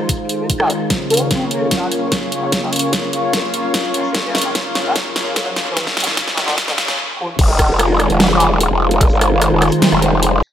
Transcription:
0.00 0.86 D#3 medium
0.00 0.86 G#3 medium
0.00 0.86 F4 medium
0.00 0.86 C5 medium
0.09 kick medium
0.09 closed hi-hat medium
0.29 closed hi-hat medium
0.50 kick loud
0.50 closed hi-hat medium
0.60 cross-stick medium
0.70 closed hi-hat soft
0.90 6.94 C#3 medium
0.90 6.94 A#3 medium
0.90 6.94 F4 medium
0.90 6.94 C#5 medium
0.90 kick loud
0.90 snare soft
0.90 closed hi-hat medium
1.10 closed hi-hat soft
1.14 closed hi-hat medium
1.17 closed hi-hat medium
1.31 kick loud
1.31 snare soft
1.31 closed hi-hat medium
1.51 closed hi-hat soft
1.71 kick loud
1.71 snare medium
1.71 closed hi-hat medium
1.92 closed hi-hat medium
2.12 kick loud
2.12 snare medium
2.12 closed hi-hat medium
2.32 closed hi-hat soft
2.52 kick loud
2.52 snare medium
2.52 closed hi-hat medium
2.73 closed hi-hat medium
2.76 closed hi-hat medium
2.79 closed hi-hat medium
2.93 kick loud
2.93 snare medium
2.93 closed hi-hat medium
3.13 closed hi-hat soft
3.33 kick loud
3.33 snare medium
3.33 closed hi-hat medium
3.54 closed hi-hat soft
3.74 kick loud
3.74 snare medium
3.74 closed hi-hat medium
3.94 closed hi-hat medium
4.15 kick loud
4.15 snare medium
4.15 closed hi-hat medium
4.35 snare medium
4.35 closed hi-hat medium
4.38 closed hi-hat medium
4.42 closed hi-hat medium
4.55 kick loud
4.55 snare medium
4.55 closed hi-hat medium
4.75 snare medium
4.75 closed hi-hat medium
4.96 kick loud
4.96 snare medium
4.96 closed hi-hat medium
5.16 snare medium
5.16 closed hi-hat medium
5.36 kick loud
5.36 snare medium
5.36 closed hi-hat medium
5.56 snare medium
5.56 closed hi-hat medium
5.77 kick loud
5.77 snare medium
5.77 closed hi-hat medium
5.87 snare medium
5.97 snare loud
5.97 closed hi-hat medium
6.00 closed hi-hat medium
6.04 snare medium
6.04 closed hi-hat medium
6.17 kick loud
6.17 snare medium
6.17 closed hi-hat medium
6.28 snare medium
6.38 snare loud
6.38 closed hi-hat medium
6.48 snare medium
6.58 kick loud
6.58 snare loud
6.58 closed hi-hat medium
6.68 snare medium
6.78 snare loud
6.78 closed hi-hat medium
6.88 snare loud
7.39 7.68 F1 loud
7.39 10.43 D#3 medium
7.39 10.43 G#3 medium
7.39 10.43 F4 medium
7.39 10.43 C5 medium
7.39 kick loud
7.39 closed hi-hat medium
7.39 crash loud
7.59 kick medium
7.59 cross-stick medium
7.59 closed hi-hat medium
7.69 8.08 F1 loud
7.79 cross-stick medium
7.79 closed hi-hat medium
8.00 cross-stick medium
8.00 closed hi-hat medium
8.10 8.52 F1 loud
8.10 closed hi-hat soft
8.20 snare loud
8.20 closed hi-hat medium
8.40 closed hi-hat medium
8.52 8.69 E1 loud
8.61 closed hi-hat medium
8.71 9.10 F1 loud
8.91 closed hi-hat soft
9.01 kick loud
9.01 closed hi-hat medium
9.11 9.50 G1 medium
9.21 cross-stick medium
9.21 closed hi-hat medium
9.42 cross-stick medium
9.42 closed hi-hat medium
9.52 9.70 F1 medium
9.62 cross-stick medium
9.62 closed hi-hat medium
9.72 closed hi-hat soft
9.82 snare loud
9.82 closed hi-hat medium
9.92 10.43 F1 medium
9.92 cross-stick medium
10.02 closed hi-hat medium
10.23 closed hi-hat medium

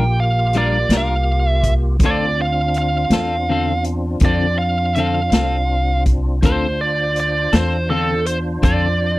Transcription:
0.00 0.86 A#1 medium
0.00 1.97 A#3 medium
0.00 1.97 F4 medium
0.00 1.97 G4 medium
0.00 0.19 G5 medium
0.20 0.56 F5 medium
0.53 0.76 G3 medium
0.53 0.77 D4 medium
0.53 0.77 F4 medium
0.53 closed hi-hat medium
0.57 0.77 A#4 medium
0.57 0.93 D5 medium
0.89 1.97 C2 medium
0.89 1.14 A#4 medium
0.89 snare loud
0.89 closed hi-hat medium
0.94 1.15 D4 soft
0.94 1.14 F4 soft
0.94 1.49 F5 loud
1.49 1.73 E5 loud
1.63 kick medium
1.63 closed hi-hat medium
1.99 3.07 D2 medium
1.99 6.40 C4 medium
1.99 6.40 D4 medium
1.99 6.40 F4 medium
1.99 kick loud
1.99 closed hi-hat medium
2.04 2.24 D3 medium
2.04 2.25 C4 medium
2.04 2.25 F4 medium
2.04 2.25 A4 medium
2.04 2.41 D5 medium
2.42 2.77 F5 medium
2.74 3.83 F5 medium
2.74 closed hi-hat medium
3.10 4.18 E2 medium
3.10 3.35 F4 soft
3.10 3.34 A4 soft
3.10 snare loud
3.10 closed hi-hat medium
3.16 3.36 C4 soft
3.49 3.71 D3 medium
3.49 3.71 C4 medium
3.49 3.72 F4 medium
3.49 3.72 A4 medium
3.84 closed hi-hat medium
4.20 5.29 F2 medium
4.20 4.45 D3 medium
4.20 kick loud
4.20 closed hi-hat medium
4.24 4.45 C4 medium
4.24 4.45 F4 medium
4.24 4.46 A4 medium
4.24 4.58 D5 medium
4.59 4.95 F5 medium
4.95 5.18 D3 medium
4.95 5.19 C4 medium
4.95 5.19 F4 medium
4.95 6.02 F5 medium
4.95 closed hi-hat medium
5.00 5.20 A4 medium
5.31 6.39 C2 medium
5.31 5.56 F4 soft
5.31 5.55 A4 soft
5.31 snare loud
5.31 closed hi-hat medium
5.36 5.56 C4 soft
6.06 kick medium
6.06 closed hi-hat medium
6.41 7.50 D2 medium
6.41 6.65 D3 medium
6.41 6.66 C4 medium
6.41 9.19 D4 medium
6.41 9.19 F4 medium
6.41 6.66 F4 medium
6.41 6.66 A4 medium
6.41 9.19 C5 medium
6.41 kick medium
6.41 closed hi-hat medium
6.46 6.79 C5 medium
6.81 7.19 D5 medium
7.16 closed hi-hat medium
7.20 7.57 D5 medium
7.53 8.61 E2 medium
7.53 7.77 C4 soft
7.53 7.76 F4 soft
7.53 7.76 A4 soft
7.53 7.90 C5 medium
7.53 snare loud
7.53 closed hi-hat medium
7.90 8.13 D3 soft
7.90 8.13 C4 medium
7.90 8.13 F4 medium
7.90 8.26 A4 medium
7.90 8.14 A4 medium
8.26 8.37 C5 medium
8.26 closed hi-hat medium
8.63 9.19 F2 medium
8.63 8.86 D3 medium
8.63 8.86 C4 medium
8.63 8.86 F4 medium
8.63 8.87 A4 medium
8.63 9.19 D5 medium
8.63 kick medium
8.63 closed hi-hat medium

